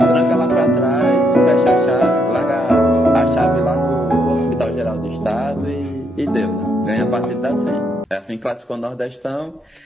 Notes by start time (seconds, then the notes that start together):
0.00 B2 E4 B4 E5
0.34 F#3
0.50 D4 F#4 D5
0.67 B2
1.01 F#3 C#4 C#5
1.35 B2 B3 E4 F#4 B4
1.67 F#4 F#5
2.01 F#3 E4 E5
2.36 D4 D5
2.70 E2 E4 A4 C#5 E5
3.05 C#3 E4 E5
3.40 E3 F#4 C#5 F#5
3.76 C#4
4.10 E2 G#4 B4 G#5
4.48 B2
4.84 E3
5.21 G#3
5.56 F#2
6.26 F#3 A3 C#4
6.62 A3 C#4
6.97 B2 F#3 B3
7.49 G#3 B3
7.67 F#3 B3 D4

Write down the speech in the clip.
tranca lá para trás, fecha a chave, larga a chave lá no Hospital Geral do Estado e, e deu, né? Ganha a partida assim. É assim que classificou o Nordestão